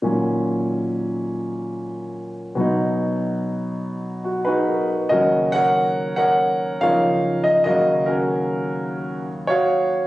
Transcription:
0.02 A#2 D#3 F#3 C#4
2.55 B2 F#3 B3
2.60 D#4
4.24 F#4
4.45 D#4 F#4 G#4 B4
4.68 A#4
4.90 B4
5.09 D#2 C#3 F#3 C#4 F#4 A#4 D#5
5.52 A#4 C#5 F#5
6.16 A#4 C#5 F#5
6.81 C#3 F3 D#4 A#4 C#5 F5
7.44 D#5
7.64 D#2 C#3 F#3 F#4 A#4 D#5 F5
8.06 C#4 F#4 A#4
9.47 F#4 C#5 F5

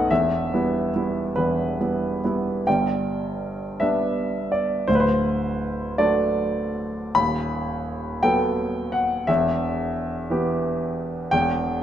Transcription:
Already playing: B0 B1 A3 B3 D#4 D#5 F#5
0.11 E1 E2 E5
0.53 G3 B3 E4
0.95 G3 B3 E4
1.36 E1 E2 B4
1.80 G3 B3 E4
2.24 G3 B3 E4
2.67 G1 G2 G5
3.80 G3 B3 D4 E5
4.52 D5
4.88 D1 D2 C5
4.95 B4
5.00 C5
5.98 F#3 A3 D4 D5
7.15 D#1 D#2 B5
8.23 F#3 B3 A4 G5
8.92 F#5
9.27 E1 E2 E5
10.30 E3 B3 G4
11.31 E1 E2 G5

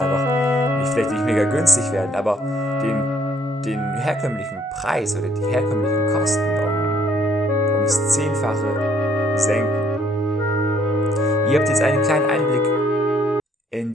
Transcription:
Already playing: C#3 C#4 E5
0.26 B3
0.67 C#4
1.09 G#2 D#4 D#5 F#5
1.51 C#4
1.93 C4
2.35 C#3 C#4 E5
3.68 F#5
4.13 E5
4.56 F#5
5.00 G#2 D#4 G#4
5.42 B4
5.84 C#5
6.24 D#5
6.66 E5
7.07 D#5
7.48 C#4 C#5
7.91 A#4
8.77 G4 D#5
9.97 G#2 D#4 G#4
10.37 A#4
10.78 B4
11.17 C#5
11.57 D#5
11.96 C#5
12.35 B2 B4
12.76 G#4

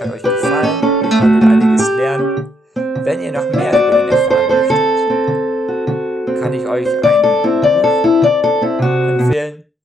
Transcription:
0.02 A2 G4 B4
0.24 G4 B4
0.43 C#4 G4 B4
0.62 A2 C#4 A4
0.82 C#4 A4
1.01 G3 C#4 A4
1.11 A3
1.19 A2 A3 F#4
1.41 A3 F#4
1.61 A3 F#4
1.78 A2 G4
2.19 C#4
2.37 D3
2.76 C4
2.95 D3
3.35 C5
3.53 D3 F#4 D5
3.72 F#4 D5
3.92 C4 F#4 D5
4.10 D3 A4 C5
4.30 A4 C5
4.49 C4 A4 C5
4.70 D3 A4
5.10 C4
5.27 D3
5.68 F#4
5.87 D3 F#4
6.27 C4
6.44 D3
6.85 C5
7.03 D3 D5
7.23 A4
7.44 C4 E4
7.62 D3 D5
7.84 A4
8.04 E4
8.22 D3 D5
8.44 A4
8.61 C4 E4
8.79 C3 F#4
9.19 B2

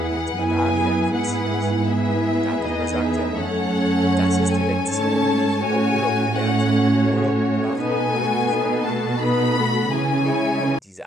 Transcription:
Already playing: E2 B3 E4 G#4 B4
0.02 F#5
0.38 F#2 B3 E4 G#4 B4 G#5
1.13 G#2 B3 E4 G#4 B4 F#5
1.86 B3 E4 G#4 B4 E5
2.63 E2 D#4 D#5
3.02 E5
3.38 F#2 A3 C#4 A4 C#5 F#5
4.51 G#5
4.87 G#2 A3 C#4 A4 C#5 A5
5.61 A2 A3 C#4 F#4 C#5 G#5
6.35 A3 C#4 F#4 C#5 F#5
7.78 B2 B3 D#4 A4 B4 G#5
8.13 A3 B3 F#4 A4
8.48 B3 D#4 A4 B4
8.83 A3 B3 F#4 A4 A5
9.19 B3 D#4 A4 B4 B5
9.55 A3 B3 F#4 A4
9.91 C#3 E3 C#4 G#4 G#5
10.26 G#3 E4 C#5
10.62 E3 C#4 G#4

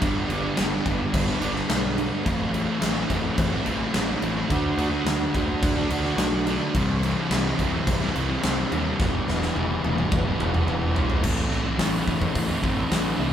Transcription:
0.00 G1 G2 D3 G3 B3 D4, kick, crash
0.29 G1 D3 G3 B3 D4, crash
0.43 G3 B3 D4
0.57 G1 G2 D3 G3 B3 D4, snare, crash
0.84 G1 D3 G3 B3 D4, kick, crash
0.99 G3 B3 D4
1.13 G1, kick, crash
1.27 G3 B3 D4
1.39 G1 D3 G3 B3 D4, crash
1.54 G3 B3 D4, snare
1.69 B1 G2 D3 G3 B3 D4, snare, crash
1.96 D3 G3 B3 D4, crash
2.24 A1 A2 E3 A3 C4 E4, kick, crash
2.53 E3 A3 C4 E4, crash
2.66 A3 C4 E4
2.80 A1 A2 E3 A3 C4 E4, snare, crash
3.09 A1 E3 A3 C4 E4, kick, crash
3.23 A3 C4 E4
3.38 A1, kick, crash
3.51 A3 C4 E4
3.64 A1 E3 A3 C4 E4, crash
3.78 A3 C4 E4
3.92 A1 A2 E3 A3 C4 E4, snare, crash
4.20 A1 E3 A3 C4 E4, crash
4.48 D2 D3 A3 D4 F#4, kick, crash
4.76 D2 D3 A3 D4 F#4, crash
4.90 A3 D4 F#4
5.05 D2 D3 A3 D4 F#4, snare, crash
5.34 D2 D3 A3 D4 F#4, kick, crash
5.48 A3 D4 F#4
5.62 D2, kick, crash
5.76 A3 D4 F#4
5.89 D2 D3 A3 D4 F#4, crash
6.04 A3 D4 F#4, snare
6.17 B1 D3 A3 D4 F#4, snare, crash
6.46 D3 A3 D4 F#4, snare, crash
6.74 C2 C3 E3 G3 C4 E4, kick, crash
7.02 E3 G3 C4 E4, crash
7.16 G3 C4 E4
7.31 C2 C3 E3 G3 C4 E4, snare, crash
7.59 C2 E3 G3 C4 E4, kick, crash
7.73 G3 C4 E4
7.87 C2, kick, crash
8.01 G3 C4 E4
8.14 C2 E3 G3 C4 E4, crash
8.29 G3 C4 E4
8.42 C2 C3 E3 G3 C4 E4, snare, crash
8.70 D#2 E3 G3 C4 E4, crash
8.98 E1 E3 G3 B3 E4, kick, snare
9.27 E1 E3 G3 B3 E4, snare
9.41 G3 B3 E4, snare
9.55 E1 E3 G3 B3 E4, high tom
9.83 E1 E3 G3 B3 E4, high tom
9.98 G3 B3 E4, mid tom
10.12 E1, kick, mid tom
10.25 G3 B3 E4
10.38 E1 E3 G3 B3 E4, mid tom
10.53 G3 B3 E4, mid tom
10.66 E1 E3 G3 B3 E4, mid tom
10.94 E3 G3 B3 E4, floor tom
11.10 floor tom
11.21 A1 A2 E3 A3 C4 E4, kick, crash
11.49 E3 A3 C4 E4, snare
11.63 A3 C4 E4
11.77 A1 A2 E3 A3 C4 E4, snare, open hi-hat
12.05 A1 E3 A3 C4 E4, kick
12.19 A3 C4 E4, kick
12.35 A1, kick, open hi-hat
12.47 A3 C4 E4
12.62 A1 E3 A3 C4 E4, kick
12.76 A3 C4 E4
12.90 A1 A2 E3 A3 C4 E4, snare, open hi-hat
13.17 C2 E3 A3 C4 E4

